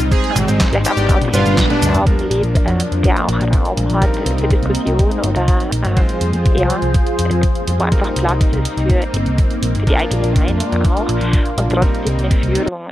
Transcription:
Already playing: analog synth pad D#4
0.00 picked electric bass C2
0.11 analog synth pad G#3 C4, electric grand piano G#3 C4 D#4 C5, analog polysynth G#4, kick, closed hi-hat, cabasa
0.24 closed hi-hat
0.36 picked electric bass G#1, closed hi-hat, high tom, cabasa
0.48 picked electric bass G#1, electric grand piano G#3 C4 D#4 C5, closed hi-hat, cabasa
0.60 kick, snare, clap, closed hi-hat, cabasa
0.72 picked electric bass G#1, closed hi-hat
0.85 analog polysynth G4, closed hi-hat, cabasa
0.97 picked electric bass G#1, electric grand piano G3 B3 D4 D5, closed hi-hat, cabasa
1.09 analog synth pad G3 B3 D4, kick, closed hi-hat, cabasa
1.21 closed hi-hat, high tom
1.33 picked electric bass G1, electric grand piano G3 B3 D4 B4, analog polysynth F4, closed hi-hat, high tom, cabasa
1.46 picked electric bass G1, closed hi-hat, cabasa
1.58 kick, snare, clap, closed hi-hat, high tom, cabasa
1.70 electric grand piano G3 B3 D4 B4, analog polysynth D4, closed hi-hat, high tom
1.82 picked electric bass D2, closed hi-hat, mid tom, cabasa
1.94 picked electric bass F1, closed hi-hat, mid tom, cabasa
2.06 analog synth pad F3 A#3 D4, electric grand piano F3 A#3 D4 A#4, kick, closed hi-hat
2.19 closed hi-hat
2.31 picked electric bass A#1, closed hi-hat
2.43 picked electric bass A#1, closed hi-hat
2.55 kick, closed hi-hat
2.68 picked electric bass F2, closed hi-hat
2.80 closed hi-hat
2.92 picked electric bass F2, closed hi-hat
3.04 kick, closed hi-hat
3.16 closed hi-hat
3.28 picked electric bass A#1, closed hi-hat
3.41 picked electric bass A#1, closed hi-hat
3.53 kick, closed hi-hat
3.65 closed hi-hat
3.77 picked electric bass A#1, closed hi-hat
3.90 picked electric bass A#1, closed hi-hat
4.02 electric grand piano G3 C4 D#4 A#4, analog synth pad C4 D#4, kick, closed hi-hat
4.14 closed hi-hat
4.26 picked electric bass C2, closed hi-hat
4.38 picked electric bass C2, closed hi-hat
4.50 kick, closed hi-hat
4.63 picked electric bass C2, closed hi-hat
4.75 closed hi-hat
4.87 picked electric bass C2, closed hi-hat
4.99 kick, closed hi-hat
5.11 closed hi-hat
5.24 picked electric bass G1, closed hi-hat
5.36 picked electric bass C2, closed hi-hat
5.48 kick, closed hi-hat
5.60 closed hi-hat
5.72 picked electric bass A#1, closed hi-hat
5.85 picked electric bass G1, closed hi-hat
5.97 analog synth pad F3 F4 G#4 C5, electric grand piano G#3 C4 F4 C5, kick, closed hi-hat
6.09 closed hi-hat
6.21 picked electric bass F2, closed hi-hat
6.33 picked electric bass F2, closed hi-hat
6.46 kick, closed hi-hat
6.58 picked electric bass C2, closed hi-hat
6.70 closed hi-hat
6.82 picked electric bass C2, closed hi-hat
6.94 kick, closed hi-hat
7.07 closed hi-hat
7.19 picked electric bass F2, closed hi-hat
7.31 picked electric bass F2, closed hi-hat
7.43 kick, closed hi-hat
7.55 closed hi-hat
7.68 picked electric bass F2, closed hi-hat
7.80 picked electric bass F2, closed hi-hat
7.92 electric grand piano G3 C4 D#4 A#4, analog synth pad A#3 C4 D#4, kick, closed hi-hat
8.04 closed hi-hat
8.16 picked electric bass C2, closed hi-hat
8.29 picked electric bass C2, closed hi-hat
8.41 kick, closed hi-hat
8.53 picked electric bass C2, closed hi-hat
8.65 closed hi-hat
8.77 picked electric bass C2, closed hi-hat
8.90 kick, closed hi-hat
9.02 closed hi-hat
9.14 picked electric bass G1, closed hi-hat
9.26 picked electric bass C2, closed hi-hat
9.38 kick, closed hi-hat
9.51 closed hi-hat
9.63 picked electric bass A#1, closed hi-hat
9.75 picked electric bass G1, closed hi-hat
9.87 electric grand piano F3 A#3 D4 A#4, analog synth pad D4 F4, kick, closed hi-hat
9.99 closed hi-hat
10.11 picked electric bass A#1, closed hi-hat
10.24 picked electric bass A#1, closed hi-hat
10.36 kick, closed hi-hat
10.48 picked electric bass F2, closed hi-hat
10.60 closed hi-hat
10.72 picked electric bass F2, closed hi-hat
10.85 kick, closed hi-hat
10.97 closed hi-hat
11.09 picked electric bass A#1, closed hi-hat
11.21 picked electric bass A#1, closed hi-hat
11.33 kick, closed hi-hat
11.46 closed hi-hat
11.58 picked electric bass A#1, closed hi-hat
11.70 picked electric bass A#1, closed hi-hat
11.82 electric grand piano G3 C4 D#4 A#4, analog synth pad C4 D#4, kick, closed hi-hat
11.95 closed hi-hat
12.07 picked electric bass C2, closed hi-hat
12.19 picked electric bass C2, closed hi-hat
12.31 kick, closed hi-hat
12.43 picked electric bass C2, closed hi-hat
12.55 closed hi-hat

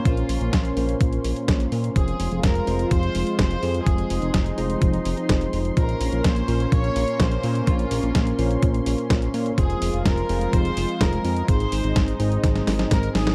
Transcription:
Already playing: analog synth pad A#3 C#4 C6
0.05 analog synth bass A#1, tine electric piano A#2 C#4 F4 A#4 C5, violin section F4, kick, closed hi-hat
0.17 closed hi-hat
0.29 analog synth bass A#1, open hi-hat
0.41 analog synth bass A#1, closed hi-hat
0.53 analog synth bass A#1, kick, snare, closed hi-hat
0.65 closed hi-hat
0.77 analog synth bass A#1, tine electric piano A#2 C#4 F4 A#4 C5, open hi-hat
0.89 closed hi-hat
1.01 analog synth bass A#1, kick, closed hi-hat
1.13 closed hi-hat
1.24 analog synth bass A#1, open hi-hat
1.36 closed hi-hat
1.48 analog synth bass A#1, kick, snare, closed hi-hat
1.60 closed hi-hat
1.72 analog synth bass A#2, open hi-hat
1.84 closed hi-hat
1.96 analog synth bass F1, tine electric piano F3 C4 F4 G#4 C5, analog synth pad G#3 F4 C6, violin section G#4, kick, closed hi-hat
2.08 closed hi-hat
2.20 analog synth bass F1, open hi-hat
2.32 analog synth bass F1, closed hi-hat
2.43 analog synth bass F1, violin section A#4, kick, snare, closed hi-hat
2.55 closed hi-hat
2.67 analog synth bass F1, tine electric piano F3 C4 F4 G#4 C5, open hi-hat
2.79 closed hi-hat
2.91 analog synth bass F1, violin section C5, kick, closed hi-hat
3.03 closed hi-hat
3.15 analog synth bass F1, open hi-hat
3.27 closed hi-hat
3.39 analog synth bass F1, violin section C5, kick, snare, closed hi-hat
3.51 closed hi-hat
3.63 analog synth bass F2, open hi-hat
3.75 closed hi-hat
3.86 analog synth bass F1, tine electric piano F3 C4 F4 G#4 C5, analog synth pad D#4, violin section G#4, kick, closed hi-hat
3.98 closed hi-hat
4.10 analog synth bass F1, open hi-hat
4.22 analog synth bass F1, closed hi-hat
4.34 analog synth bass F1, kick, snare, closed hi-hat
4.46 closed hi-hat
4.58 analog synth bass F1, tine electric piano F3 C4 F4 G#4 C5, open hi-hat
4.70 closed hi-hat
4.82 analog synth bass F1, kick, closed hi-hat
4.94 closed hi-hat
5.05 analog synth bass F1, open hi-hat
5.17 tine electric piano F3 C4 F4 G#4 C5, closed hi-hat
5.29 analog synth bass F1, tine electric piano F3 C4 F4 G#4 C5, kick, snare, closed hi-hat
5.41 closed hi-hat
5.53 analog synth bass F1, open hi-hat
5.65 closed hi-hat
5.77 analog synth bass A#1, tine electric piano A#2 C#4 F4 A#4 C5, analog synth pad A#3 C#4, violin section A#4, kick, closed hi-hat
5.89 closed hi-hat
6.01 analog synth bass A#1, open hi-hat
6.13 analog synth bass A#1, closed hi-hat
6.24 analog synth bass A#1, violin section C5, kick, snare, closed hi-hat
6.36 closed hi-hat
6.48 analog synth bass A#1, tine electric piano A#2 C#4 F4 A#4, open hi-hat
6.60 closed hi-hat
6.72 analog synth bass A#1, violin section C#5, kick, closed hi-hat
6.84 closed hi-hat
6.96 analog synth bass A#1, open hi-hat
7.08 closed hi-hat
7.20 analog synth bass A#1, violin section C5, kick, snare, closed hi-hat
7.32 closed hi-hat
7.43 analog synth bass A#2, open hi-hat
7.55 closed hi-hat
7.67 analog synth bass A#1, tine electric piano A#2 C#4 F4 A#4 C5, violin section F4, kick, closed hi-hat
7.79 closed hi-hat
7.91 analog synth bass A#1, open hi-hat
8.03 analog synth bass A#1, closed hi-hat
8.15 analog synth bass A#1, kick, snare, closed hi-hat
8.27 closed hi-hat
8.39 analog synth bass A#1, tine electric piano A#2 C#4 F4 A#4 C5, open hi-hat
8.51 closed hi-hat
8.62 analog synth bass A#1, kick, closed hi-hat
8.74 closed hi-hat
8.86 analog synth bass A#1, open hi-hat
8.98 closed hi-hat
9.10 analog synth bass A#1, kick, snare, closed hi-hat
9.22 closed hi-hat
9.34 analog synth bass A#2, open hi-hat
9.46 closed hi-hat
9.58 analog synth bass F1, tine electric piano F3 C4 F4 G#4 C5, analog synth pad G#3 F4, violin section G#4, kick, closed hi-hat
9.70 closed hi-hat
9.82 analog synth bass F1, open hi-hat
9.93 analog synth bass F1, closed hi-hat
10.05 analog synth bass F1, violin section A#4, kick, snare, closed hi-hat
10.18 closed hi-hat
10.29 analog synth bass F1, tine electric piano F3 C4 F4 G#4 C5, open hi-hat
10.41 closed hi-hat
10.53 analog synth bass F1, violin section C5, kick, closed hi-hat
10.65 closed hi-hat
10.77 analog synth bass F1, open hi-hat
10.89 closed hi-hat
11.01 analog synth bass F1, violin section A#4, kick, snare, closed hi-hat
11.13 closed hi-hat
11.25 analog synth bass F2, open hi-hat
11.37 closed hi-hat
11.48 analog synth bass G#1, tine electric piano G#2 C4 D#4 G#4 C5, analog synth pad D#4, violin section C5, kick, closed hi-hat
11.60 closed hi-hat
11.72 analog synth bass G#1, open hi-hat
11.84 analog synth bass G#1, closed hi-hat
11.96 analog synth bass G#1, kick, snare, closed hi-hat
12.08 closed hi-hat
12.20 analog synth bass G#1, tine electric piano G#2 C4 D#4 G#4 C5, open hi-hat
12.32 closed hi-hat
12.44 analog synth bass G#1, kick, snare, closed hi-hat
12.56 snare, closed hi-hat
12.67 analog synth bass G#1, snare, open hi-hat
12.79 tine electric piano G#2 C4 D#4 G#4 C5, snare, closed hi-hat
12.91 analog synth bass G#1, tine electric piano G#2 C4 D#4 G#4 C5, violin section A#4, kick, snare, closed hi-hat
13.03 closed hi-hat
13.15 analog synth bass G#1, violin section G#4, snare, open hi-hat
13.27 snare, closed hi-hat

